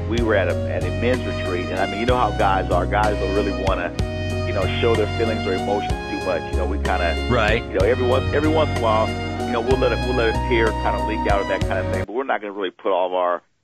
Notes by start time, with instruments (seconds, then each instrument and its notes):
Already playing: fingered electric bass F1, string section C3 D#3 G#3, steel-string acoustic guitar D#3 G#3 C4, upright piano C4 D#4 G#4
0.17 fingered electric bass F#1, steel-string acoustic guitar D#3, upright piano A#3 D#4 F#4, kick, closed hi-hat
0.22 violin C#5
0.49 steel-string acoustic guitar A#3, upright piano A#3 D#4 F#4, closed hi-hat
0.81 fingered electric bass F#1, upright piano A#3 D#4 F#4, steel-string acoustic guitar C#4, violin D#5, closed hi-hat
1.12 steel-string acoustic guitar D#3, upright piano A#3 D#4 F#4, cross-stick, closed hi-hat
1.44 steel-string acoustic guitar A#3, upright piano A#3 D#4 F#4, closed hi-hat
1.76 steel-string acoustic guitar D#3, upright piano A#3 D#4 F#4, violin F5, closed hi-hat
2.08 fingered electric bass B1, steel-string acoustic guitar D#3, upright piano B3 C#4 D#4, violin F#5, kick, closed hi-hat
2.39 upright piano B3 C#4 D#4, steel-string acoustic guitar C#4, closed hi-hat
2.71 fingered electric bass B1, upright piano B3 C#4 D#4, steel-string acoustic guitar F#4, closed hi-hat
3.03 steel-string acoustic guitar B3, upright piano B3 C#4 D#4, violin D#5, cross-stick, closed hi-hat
3.35 upright piano B3 C#4 D#4, steel-string acoustic guitar C#4, closed hi-hat
3.67 steel-string acoustic guitar B3, upright piano B3 C#4 D#4, kick, closed hi-hat
3.97 fingered electric bass F#1, steel-string acoustic guitar D#3, upright piano A#3 D#4 F#4, violin D#5, kick, closed hi-hat
4.30 steel-string acoustic guitar A#3, upright piano A#3 D#4 F#4, closed hi-hat
4.62 fingered electric bass F#1, upright piano A#3 D#4 F#4, steel-string acoustic guitar C#4, violin F5, closed hi-hat
4.94 steel-string acoustic guitar D#3, upright piano A#3 D#4 F#4, cross-stick, closed hi-hat
5.25 upright piano A#3 D#4 F#4, steel-string acoustic guitar A#3, closed hi-hat
5.57 steel-string acoustic guitar D#3, upright piano A#3 D#4 F#4, violin F#5, closed hi-hat
5.89 fingered electric bass C#2, steel-string acoustic guitar F3, upright piano G#3 C#4 F4, violin G#5, kick, closed hi-hat
6.20 upright piano G#3 C#4 F4, steel-string acoustic guitar G#3, closed hi-hat
6.53 fingered electric bass C#2, upright piano G#3 C#4 F4, steel-string acoustic guitar C#4, closed hi-hat
6.84 steel-string acoustic guitar F3, upright piano G#3 C#4 F4, violin F5, cross-stick, closed hi-hat
7.16 upright piano G#3 C#4 F4, steel-string acoustic guitar G#3, closed hi-hat
7.48 steel-string acoustic guitar F3, upright piano G#3 C#4 F4, kick, closed hi-hat
7.79 fingered electric bass F#1, steel-string acoustic guitar D#3, string section F#3 C#4 D#4 A#4, upright piano A#3 D#4 F#4, violin D#5, kick, closed hi-hat
8.12 upright piano A#3 D#4 F#4, steel-string acoustic guitar A#3, closed hi-hat
8.43 fingered electric bass F#1, upright piano A#3 D#4 F#4, steel-string acoustic guitar C#4, violin F5, closed hi-hat
8.75 steel-string acoustic guitar D#3, upright piano A#3 D#4 F#4, cross-stick, closed hi-hat
9.07 steel-string acoustic guitar A#3, upright piano D#4 F#4, closed hi-hat
9.38 steel-string acoustic guitar D#3, upright piano A#3 D#4 F#4, violin F#5, closed hi-hat
9.70 fingered electric bass B1, steel-string acoustic guitar D#3, upright piano B3 C#4 D#4, string section B3 D#4, violin G#5, kick, closed hi-hat
10.01 upright piano B3 C#4 D#4, steel-string acoustic guitar C#4, closed hi-hat
10.32 fingered electric bass B1, upright piano B3 C#4 D#4, steel-string acoustic guitar F#4, violin A#5, closed hi-hat
10.65 upright piano B3 C#4 D#4, steel-string acoustic guitar B3, cross-stick, closed hi-hat
10.97 upright piano B3 C#4 D#4, steel-string acoustic guitar C#4, closed hi-hat
11.29 upright piano B3 C#4 D#4, violin B5, kick, closed hi-hat
11.61 fingered electric bass F#1, steel-string acoustic guitar D#3, string section F#3 C#4 A#4, upright piano A#3 D#4 F#4, violin C#5, kick, closed hi-hat
11.93 steel-string acoustic guitar A#3, upright piano A#3 D#4 F#4, closed hi-hat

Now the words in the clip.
We were at a at a men's retreat, and I mean, you know how guys are. Guys don't really want to, you know, show their feelings or emotions too much. You know, we kind of right. You know, every once every once in a while, you know, we'll let it we'll let a tear kind of leak out of that kind of thing, but we're not going to really put all of our